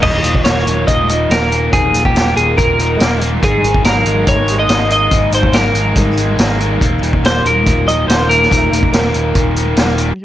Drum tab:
CC |x---------------|----------------|----------------|----------------|
HH |--x-x-x-x-x-x-x-|x-x-x-x-x-x-x-x-|x-x-x-x-x-x-x-x-|x-x-x-x-x-x-x-x-|
SD |----oo------o---|----o-------o---|----o-------o---|----o-------o---|
BD |o--o----o-------|o--o----o-------|o--o----o-------|o--o----o-------|

CC |----------------|----------------|
HH |x-x-x-x-x-x-x-x-|x-x-x-x-x-x-x-x-|
SD |----o-------o--o|----o-------o---|
BD |o--o----o-------|o--o----o-------|